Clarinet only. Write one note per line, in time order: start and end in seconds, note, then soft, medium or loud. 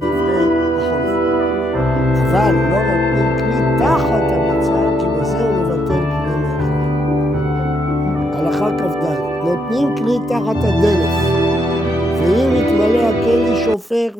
0.00 0.38 G4 medium
0.37 1.74 B4 medium
1.75 3.81 C5 medium
3.79 4.93 B4 medium
5.18 5.85 A4 medium
6.26 6.62 F#4 soft
6.60 7.35 G4 soft
7.33 8.14 A4 soft
8.14 9.00 A4 soft
8.98 9.78 G4 soft
10.54 11.80 E5 soft
11.83 12.47 E5 soft
12.48 13.11 E5 soft
13.12 13.74 E5 soft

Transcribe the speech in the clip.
דברי החולק. אבל לא נותנים כלי תחת הביצה, כי בזה הוא מבטל כלי מהיכלו. הלכה כ"ד, נותנים כלי תחת הדלף, ואם נתמלא הכלי שופך